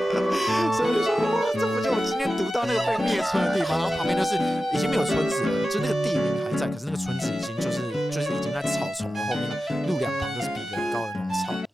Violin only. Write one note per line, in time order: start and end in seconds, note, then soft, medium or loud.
0.00 0.32 B4 medium
0.35 0.50 B5 medium
0.49 0.86 A5 medium
0.85 1.08 F#5 loud
1.06 1.25 E5 medium
1.24 1.44 C#5 loud
1.42 1.56 D5 medium
1.57 1.86 C#5 medium
1.84 1.94 E5 medium
1.92 2.12 F#5 medium
2.11 2.31 G5 medium
2.29 2.64 F#5 medium
2.66 2.86 B5 medium
2.84 3.00 A5 medium
3.01 3.14 G5 medium
3.12 3.22 B5 medium
3.20 3.38 A5 medium
3.37 3.73 D5 medium
3.71 3.93 E5 medium
3.92 4.09 F#5 medium
4.08 4.60 G5 loud
4.60 4.76 G5 medium
4.75 5.13 F#5 medium
5.12 5.33 E5 medium
5.31 5.48 C#5 medium
5.47 5.66 B4 medium
5.64 5.82 C#5 medium
5.81 6.52 D5 medium
7.06 7.21 F#5 medium
7.21 7.44 E5 medium
7.43 7.58 C#5 medium
7.57 7.78 D5 medium
7.76 7.92 C#5 medium
7.93 8.11 B4 medium
8.12 8.27 D5 medium
8.26 8.48 C#5 medium
8.46 8.60 D5 medium
8.61 8.88 E5 loud
9.16 9.33 G#5 loud
9.31 9.52 F#5 medium
9.51 9.69 D5 medium
9.67 9.86 E5 medium
9.86 10.04 D5 medium
10.02 10.24 C#5 medium
10.22 10.41 F#5 medium
10.39 10.58 F5 medium
10.56 10.75 F#5 medium
10.73 11.03 G#5 medium
11.30 11.46 A5 medium
11.46 11.64 F#5 medium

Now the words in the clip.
所以我就说，这不就我今天读到那个被灭村的地方，然后旁边就是已经没有村子了，就那个地名还在，可是那个村子已经就是就是已经在草丛的后面了，路两旁就是比人高的那种草。